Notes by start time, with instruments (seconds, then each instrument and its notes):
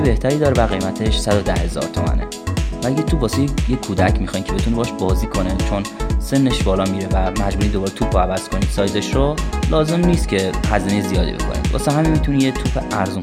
Already playing: tine electric piano G#3 B3 E4, analog synth pad G#3 B3 E4
0.04 analog synth bass F#1, kick, closed hi-hat, high conga, shaker
0.30 synth arpeggio sound E4, open hi-hat, high bongo, shaker
0.45 analog synth bass F#2, closed hi-hat, high bongo, high conga, high woodblock, shaker
0.55 kick, snare, closed hi-hat, shaker
0.70 tine electric piano G#3 B3 E4, synth arpeggio sound G#4, low conga, shaker
0.80 open hi-hat, high conga, shaker
0.96 closed hi-hat, shaker
1.06 analog synth bass E1, tine electric piano G#3 B3 E4, synth arpeggio sound E4, kick, closed hi-hat, shaker
1.31 analog synth bass F#2, snare, open hi-hat, high bongo, high conga, high woodblock, shaker
1.46 analog synth bass F#1, synth arpeggio sound G#4, closed hi-hat, shaker
1.56 kick, snare, closed hi-hat, shaker
1.71 high conga
1.82 synth arpeggio sound E4, open hi-hat, high bongo, shaker
1.96 analog synth bass F#2, tine electric piano G#3 B3 E4, closed hi-hat, shaker
2.07 analog synth bass F#1, kick, closed hi-hat, high conga, shaker
2.22 synth arpeggio sound G#4
2.32 open hi-hat, shaker
2.47 analog synth bass F#2, closed hi-hat, high bongo, high conga, high woodblock, shaker
2.57 synth arpeggio sound E4, kick, snare, closed hi-hat, shaker
2.72 tine electric piano G#3 B3 E4, low conga, shaker
2.82 open hi-hat, high conga, shaker
2.97 synth arpeggio sound G#4, closed hi-hat, shaker
3.07 analog synth bass E1, tine electric piano G#3 B3 E4, kick, closed hi-hat, shaker
3.33 analog synth bass F#2, synth arpeggio sound E4, open hi-hat, high bongo, high conga, high woodblock, shaker
3.48 analog synth bass F#1, closed hi-hat, shaker
3.58 kick, snare, closed hi-hat, shaker
3.73 synth arpeggio sound G#4, high conga
3.83 open hi-hat, high bongo, shaker
3.98 analog synth bass F#2, tine electric piano A3 C#4 E4, closed hi-hat, shaker
4.08 analog synth bass B1, analog synth pad A3 C#4, synth arpeggio sound E4, kick, closed hi-hat, high conga, shaker
4.33 open hi-hat, high bongo, shaker
4.48 analog synth bass F#1, synth arpeggio sound A4, closed hi-hat, high bongo, high conga, high woodblock, shaker
4.59 kick, snare, closed hi-hat, shaker
4.74 tine electric piano A3 C#4 E4, low conga, shaker
4.84 synth arpeggio sound E4, open hi-hat, high conga, shaker
4.99 closed hi-hat, shaker
5.09 analog synth bass A1, tine electric piano A3 C#4 E4, kick, closed hi-hat, shaker
5.24 synth arpeggio sound A4
5.34 analog synth bass F#1, tine electric piano A3 C#4 D#4, snare, open hi-hat, high bongo, high conga, high woodblock, shaker
5.49 analog synth bass B1, closed hi-hat, shaker
5.59 tine electric piano A3 C#4 E4, synth arpeggio sound E4, kick, snare, closed hi-hat, shaker
5.75 high conga
5.85 open hi-hat, high bongo, high woodblock, shaker
6.00 analog synth bass F#1, synth arpeggio sound A4, closed hi-hat, shaker
6.10 analog synth bass B1, synth arpeggio sound E4, string machine G#4 G#5, kick, closed hi-hat, high conga, shaker
6.35 open hi-hat, shaker
6.50 analog synth bass F#1, synth arpeggio sound A4, closed hi-hat, high bongo, high conga, high woodblock, shaker
6.60 kick, snare, closed hi-hat, shaker
6.75 tine electric piano A3 C#4 E4, low conga, shaker
6.86 synth arpeggio sound E4, open hi-hat, high conga, shaker
7.01 closed hi-hat, shaker
7.11 analog synth bass A1, tine electric piano A3 C#4 E4, kick, closed hi-hat, shaker
7.26 synth arpeggio sound A4
7.36 analog synth bass F#1, open hi-hat, high bongo, high conga, high woodblock, shaker
7.51 analog synth bass B1, closed hi-hat, shaker
7.61 synth arpeggio sound E4, kick, snare, closed hi-hat, shaker
7.77 high conga
7.87 open hi-hat, high bongo, shaker
8.01 analog synth bass F#1, tine electric piano A3 C#4 E4, synth arpeggio sound A4, closed hi-hat, shaker
8.12 analog synth bass B1, kick, closed hi-hat, high conga, shaker
8.37 synth arpeggio sound E4, open hi-hat, high bongo, shaker
8.52 analog synth bass F#1, closed hi-hat, high bongo, high conga, high woodblock, shaker
8.62 kick, snare, closed hi-hat, shaker
8.77 tine electric piano F#3 B3 D#4, synth arpeggio sound A4, low conga, shaker
8.87 analog synth pad B3 D#4 F#4, open hi-hat, high conga, shaker
9.02 closed hi-hat, shaker
9.13 analog synth bass C#2, tine electric piano F#3 B3 D#4, synth arpeggio sound D#4, kick, closed hi-hat, shaker
9.38 analog synth bass G#1, snare, open hi-hat, high bongo, high conga, high woodblock, shaker
9.53 analog synth bass C#2, synth arpeggio sound G#4, closed hi-hat, shaker
9.63 kick, snare, closed hi-hat, shaker
9.78 high conga
9.88 synth arpeggio sound D#4, open hi-hat, high bongo, shaker
10.03 analog synth bass G#1, tine electric piano F#3 B3 D#4, closed hi-hat, shaker
10.13 analog synth bass C#2, kick, closed hi-hat, high conga, shaker
10.28 synth arpeggio sound G#4
10.39 open hi-hat, shaker
10.53 analog synth bass G#1, closed hi-hat, high bongo, high conga, high woodblock, shaker
10.64 synth arpeggio sound D#4, kick, snare, closed hi-hat, shaker
10.79 tine electric piano F#3 B3 D#4, low conga, shaker
10.89 open hi-hat, high conga, shaker
11.04 synth arpeggio sound G#4, closed hi-hat, shaker
11.14 analog synth bass B1, tine electric piano F#3 B3 D#4, kick, closed hi-hat, shaker
11.39 analog synth bass G#1, synth arpeggio sound D#4, open hi-hat, high bongo, high conga, high woodblock, shaker
11.54 analog synth bass C#2, closed hi-hat, shaker
11.65 kick, snare, closed hi-hat, shaker
11.79 synth arpeggio sound G#4, high conga
11.89 open hi-hat, high bongo, shaker
12.05 analog synth bass G#1, tine electric piano F#3 B3 D#4, closed hi-hat, shaker
12.15 analog synth bass C#2, synth arpeggio sound D#4, kick, closed hi-hat, high conga, shaker
12.40 open hi-hat, high bongo, shaker
12.55 analog synth bass G#1, synth arpeggio sound G#4, closed hi-hat, high bongo, high conga, high woodblock, shaker
12.65 kick, snare, closed hi-hat, shaker
12.80 tine electric piano F#3 B3 D#4, low conga, shaker
12.91 synth arpeggio sound D#4, open hi-hat, high conga, shaker
13.06 closed hi-hat, shaker